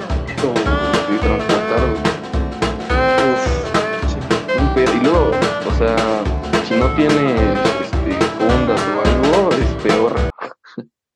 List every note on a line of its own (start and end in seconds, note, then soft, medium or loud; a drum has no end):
0.00 0.09 G3 soft
0.00 snare soft
0.09 0.42 E1 medium
0.09 0.27 A2 medium
0.09 0.27 E3 medium
0.09 0.28 G3 medium
0.09 0.27 C#4 loud
0.09 0.25 E4 medium
0.09 kick loud
0.09 snare soft
0.27 0.36 G3 medium
0.27 0.37 C#4 medium
0.27 0.37 E4 medium
0.27 snare soft
0.37 0.55 E3 medium
0.37 0.55 G3 medium
0.37 0.54 C#4 medium
0.37 0.53 E4 medium
0.37 snare medium
0.37 hi-hat pedal loud
0.54 0.65 G3 medium
0.54 0.65 C#4 medium
0.54 0.65 E4 medium
0.54 muted upright bass stroke medium
0.54 snare loud
0.64 0.98 D2 loud
0.64 0.83 D3 medium
0.64 0.83 A3 medium
0.64 0.83 C4 medium
0.64 1.20 D4 loud
0.64 0.81 F#4 medium
0.64 kick loud
0.64 snare soft
0.82 0.92 A3 soft
0.82 0.93 C4 medium
0.82 0.93 F#4 medium
0.82 snare soft
0.92 1.11 D3 medium
0.92 1.11 C4 medium
0.92 snare loud
0.92 hi-hat pedal loud
1.10 1.20 A3 medium
1.10 1.20 C4 medium
1.10 1.21 F#4 medium
1.10 muted upright bass stroke medium
1.10 snare soft
1.16 1.39 D3 medium
1.16 snare soft
1.21 1.54 A1 medium
1.21 1.39 A3 medium
1.21 1.41 B3 loud
1.21 1.38 C4 loud
1.21 1.37 F#4 medium
1.21 kick loud
1.21 snare soft
1.38 1.49 A3 loud
1.38 1.48 A3 soft
1.38 1.49 C4 soft
1.38 1.49 F#4 medium
1.38 snare soft
1.48 1.67 D3 medium
1.48 1.67 A3 medium
1.48 2.04 A3 loud
1.48 1.67 C4 medium
1.48 1.66 F#4 medium
1.48 snare loud
1.48 hi-hat pedal loud
1.67 1.76 A3 soft
1.67 1.77 C4 soft
1.67 1.77 F#4 medium
1.67 snare soft
1.76 2.10 D2 loud
1.76 1.95 D3 medium
1.76 1.95 A3 loud
1.76 1.95 C4 loud
1.76 1.93 F#4 medium
1.76 kick loud
1.76 snare soft
1.94 2.04 A3 medium
1.94 2.05 C4 medium
1.94 2.05 F#4 medium
1.94 snare soft
2.05 2.23 D3 medium
2.05 2.23 A3 medium
2.05 2.23 C4 medium
2.05 2.21 F#4 medium
2.05 snare loud
2.05 hi-hat pedal loud
2.22 2.32 A3 medium
2.22 2.33 C4 medium
2.22 2.33 F#4 medium
2.22 muted upright bass stroke medium
2.22 snare soft
2.32 2.49 C2 medium
2.32 2.51 D3 medium
2.32 2.51 A3 loud
2.32 2.51 C4 loud
2.32 2.49 F#4 loud
2.32 kick loud
2.32 snare soft
2.50 2.60 A3 soft
2.50 2.61 C4 medium
2.50 2.61 F#4 medium
2.50 muted upright bass stroke medium
2.50 snare soft
2.60 2.76 B1 medium
2.60 2.79 D3 medium
2.60 2.80 A3 medium
2.60 2.79 C4 medium
2.60 2.78 F#4 medium
2.60 snare loud
2.60 hi-hat pedal loud
2.79 2.89 A3 medium
2.79 2.90 C4 medium
2.79 2.89 F#4 medium
2.79 snare soft
2.85 3.07 A2 medium
2.85 snare soft
2.89 3.22 A1 medium
2.89 3.07 E3 medium
2.89 3.08 G3 medium
2.89 3.47 C4 loud
2.89 3.07 C#4 medium
2.89 3.05 E4 loud
2.89 kick loud
2.89 snare soft
3.06 3.18 C#4 medium
3.06 3.17 E4 medium
3.06 snare soft
3.17 3.35 E3 medium
3.17 3.36 G3 medium
3.17 3.35 C#4 medium
3.17 3.33 E4 medium
3.17 snare loud
3.17 hi-hat pedal loud
3.34 3.44 G3 medium
3.34 3.45 C#4 medium
3.34 3.45 E4 medium
3.34 muted upright bass stroke medium
3.34 snare soft
3.41 3.63 A2 medium
3.41 3.63 E3 medium
3.41 snare soft
3.46 3.78 E1 medium
3.46 3.64 G3 medium
3.46 3.65 B3 loud
3.46 3.63 C#4 medium
3.46 3.61 E4 medium
3.46 kick loud
3.46 snare soft
3.63 3.72 G3 soft
3.63 3.74 A3 medium
3.63 3.73 C#4 medium
3.63 3.73 E4 medium
3.63 snare soft
3.72 3.91 E3 medium
3.72 3.91 G3 medium
3.72 4.01 A3 loud
3.72 3.91 C#4 medium
3.72 snare loud
3.72 hi-hat pedal loud
3.90 4.01 G3 soft
3.90 4.02 C#4 medium
3.90 4.01 E4 medium
3.90 muted upright bass stroke medium
3.90 snare soft
3.97 4.19 E2 medium
3.97 4.19 B2 medium
3.97 snare soft
4.02 4.34 E1 medium
4.02 4.19 E3 medium
4.02 4.19 G#3 medium
4.02 4.18 D4 loud
4.02 4.17 E4 loud
4.02 kick loud
4.02 snare soft
4.18 4.28 E3 soft
4.18 4.29 G#3 medium
4.18 4.29 D4 medium
4.18 4.29 E4 medium
4.18 snare soft
4.29 4.47 E3 medium
4.29 4.48 G#3 medium
4.29 4.47 D4 medium
4.29 4.46 E4 medium
4.29 snare loud
4.29 hi-hat pedal loud
4.47 4.57 E3 soft
4.47 4.57 G#3 medium
4.47 4.57 D4 medium
4.47 4.58 E4 medium
4.47 4.60 C5 loud
4.47 muted upright bass stroke medium
4.47 snare soft
4.57 4.90 B1 medium
4.57 4.75 E2 medium
4.57 4.76 B2 medium
4.57 4.76 E3 medium
4.57 4.76 G#3 medium
4.57 4.75 D4 medium
4.57 4.74 E4 medium
4.57 4.76 G4 loud
4.57 kick loud
4.57 snare soft
4.75 4.84 E3 soft
4.75 4.85 G#3 soft
4.75 4.86 D4 medium
4.75 4.85 E4 medium
4.75 4.88 E4 medium
4.75 snare soft
4.85 5.03 E3 medium
4.85 5.04 G#3 medium
4.85 5.03 D4 medium
4.85 5.03 G4 loud
4.85 snare loud
4.85 hi-hat pedal loud
5.03 5.13 E3 soft
5.03 5.13 G#3 medium
5.03 5.13 D4 medium
5.03 5.13 E4 medium
5.03 muted upright bass stroke medium
5.03 snare medium
5.13 5.46 E1 medium
5.13 5.31 E2 loud
5.13 5.31 B2 medium
5.13 5.32 E3 medium
5.13 5.31 G#3 medium
5.13 5.31 D4 loud
5.13 5.31 D4 medium
5.13 5.29 E4 loud
5.13 kick loud
5.13 snare soft
5.31 5.39 E3 soft
5.31 5.40 G#3 soft
5.31 5.43 C4 medium
5.31 5.41 D4 soft
5.31 5.41 E4 medium
5.31 snare soft
5.40 5.59 E3 medium
5.40 5.59 D4 loud
5.40 snare loud
5.40 hi-hat pedal loud
5.58 5.69 E3 medium
5.58 5.69 G#3 medium
5.58 5.70 D4 medium
5.58 5.69 E4 medium
5.58 muted upright bass stroke medium
5.58 snare soft
5.65 snare soft
5.69 6.02 B1 medium
5.69 5.87 E2 medium
5.69 5.88 B2 loud
5.69 5.88 E3 loud
5.69 5.87 G#3 loud
5.69 5.86 D4 loud
5.69 5.85 E4 loud
5.69 kick loud
5.69 snare soft
5.86 5.95 E3 medium
5.86 5.96 G#3 medium
5.86 5.97 D4 medium
5.86 5.97 E4 medium
5.86 snare soft
5.96 6.15 E3 medium
5.96 6.15 G#3 medium
5.96 6.14 D4 medium
5.96 6.13 E4 medium
5.96 snare loud
5.96 hi-hat pedal loud
6.14 6.24 E3 medium
6.14 6.25 G#3 medium
6.14 6.26 D4 medium
6.14 6.25 E4 medium
6.14 muted upright bass stroke medium
6.14 snare soft
6.25 6.58 D2 loud
6.25 6.43 D3 loud
6.25 6.43 A3 medium
6.25 6.42 C4 loud
6.25 6.41 F#4 loud
6.25 kick loud
6.25 snare soft
6.42 6.52 A3 soft
6.42 6.53 C4 medium
6.42 6.53 F#4 medium
6.42 snare soft
6.52 6.71 D3 medium
6.52 6.71 A3 medium
6.52 6.69 F#4 medium
6.52 snare loud
6.52 hi-hat pedal loud
6.70 6.80 A3 medium
6.70 6.80 C4 medium
6.70 6.81 F#4 medium
6.70 6.80 C5 loud
6.70 muted upright bass stroke medium
6.70 snare soft
6.76 snare soft
6.80 7.13 A1 medium
6.80 6.99 D3 medium
6.80 6.99 A3 medium
6.80 6.99 C4 loud
6.80 6.97 F#4 medium
6.80 7.00 A4 medium
6.80 kick loud
6.80 snare soft
6.99 7.09 A3 soft
6.99 7.10 C4 medium
6.99 7.10 E4 medium
6.99 7.09 F#4 medium
6.99 snare soft
7.09 7.27 D3 medium
7.09 7.28 A3 medium
7.09 7.27 C4 medium
7.09 7.26 F#4 medium
7.09 7.28 A4 loud
7.09 snare loud
7.09 hi-hat pedal loud
7.27 7.38 A3 medium
7.27 7.38 C4 medium
7.27 7.39 E4 medium
7.27 7.37 F#4 medium
7.27 muted upright bass stroke medium
7.27 snare soft
7.37 7.69 A1 medium
7.37 7.55 A2 medium
7.37 7.55 E3 medium
7.37 7.55 G3 medium
7.37 7.54 C4 loud
7.37 7.55 C#4 loud
7.37 7.53 E4 medium
7.37 kick loud
7.37 snare soft
7.54 7.64 G3 soft
7.54 7.67 C4 loud
7.54 7.65 C#4 medium
7.54 7.65 E4 medium
7.54 snare soft
7.64 7.82 E3 medium
7.64 7.83 G3 medium
7.64 7.82 C#4 loud
7.64 7.83 C#4 medium
7.64 snare loud
7.64 hi-hat pedal loud
7.82 7.92 G3 medium
7.82 7.93 C#4 medium
7.82 7.93 E4 medium
7.82 muted upright bass stroke medium
7.82 snare soft
7.93 8.25 E1 medium
7.93 8.11 A2 loud
7.93 8.11 E3 loud
7.93 8.11 G3 loud
7.93 8.10 C#4 loud
7.93 8.09 E4 loud
7.93 kick loud
7.93 snare soft
8.10 8.20 G3 soft
8.10 8.21 C#4 medium
8.10 8.20 E4 medium
8.10 8.38 E4 loud
8.10 snare soft
8.20 8.38 E3 medium
8.20 8.39 G3 medium
8.20 8.38 C#4 medium
8.20 snare loud
8.20 hi-hat pedal loud
8.38 8.49 G3 medium
8.38 8.49 C4 loud
8.38 8.49 C#4 medium
8.38 8.49 E4 medium
8.38 muted upright bass stroke medium
8.38 snare soft
8.49 8.81 E1 loud
8.49 8.66 E2 medium
8.49 8.67 B2 medium
8.49 8.67 E3 loud
8.49 8.66 G#3 loud
8.49 8.69 D4 loud
8.49 8.66 D4 loud
8.49 8.65 E4 loud
8.49 kick loud
8.49 snare medium
8.66 8.75 E3 soft
8.66 8.76 G#3 medium
8.66 8.79 C4 loud
8.66 8.77 D4 medium
8.66 8.76 E4 medium
8.76 8.94 E3 medium
8.76 8.96 G3 loud
8.76 8.95 G#3 medium
8.76 8.94 D4 medium
8.76 8.93 E4 medium
8.76 snare medium
8.76 hi-hat pedal loud
8.95 9.05 E3 medium
8.95 9.59 G#3 loud
8.95 9.05 G#3 medium
8.95 9.05 D4 medium
8.95 9.05 E4 medium
9.05 9.37 B1 medium
9.05 9.22 E2 medium
9.05 9.23 B2 medium
9.05 9.23 E3 medium
9.05 9.23 G#3 medium
9.05 9.22 D4 medium
9.05 9.21 E4 loud
9.05 kick loud
9.05 snare loud
9.22 9.31 E3 medium
9.22 9.32 G#3 medium
9.22 9.33 D4 medium
9.22 9.32 E4 medium
9.22 snare medium
9.32 9.50 E3 medium
9.32 9.51 G#3 medium
9.32 9.50 D4 medium
9.32 9.49 E4 medium
9.32 snare loud
9.32 hi-hat pedal loud
9.49 9.60 E3 medium
9.49 9.61 G#3 medium
9.49 9.61 D4 medium
9.49 9.61 E4 medium
9.49 muted upright bass stroke medium
9.49 snare loud
9.61 9.93 A1 medium
9.61 9.78 A2 medium
9.61 9.79 E3 loud
9.61 9.79 G3 loud
9.61 9.78 C#4 loud
9.61 9.77 E4 loud
9.61 kick loud
9.61 snare soft
9.78 9.88 G3 soft
9.78 9.89 C#4 medium
9.78 9.88 E4 medium
9.78 snare soft
9.88 10.06 E3 medium
9.88 10.07 G3 medium
9.88 10.09 B3 loud
9.88 10.06 C#4 medium
9.88 snare loud
9.88 hi-hat pedal loud
10.06 10.16 G3 medium
10.06 10.16 C#4 medium
10.06 10.17 C#4 medium
10.06 10.16 E4 medium
10.06 muted upright bass stroke medium
10.06 snare soft
10.16 10.30 E1 medium
10.16 10.30 A2 medium
10.16 10.30 E3 medium
10.16 10.30 G3 medium
10.16 10.30 B3 medium
10.16 10.30 C#4 medium
10.16 10.30 E4 loud
10.16 kick loud
10.16 snare soft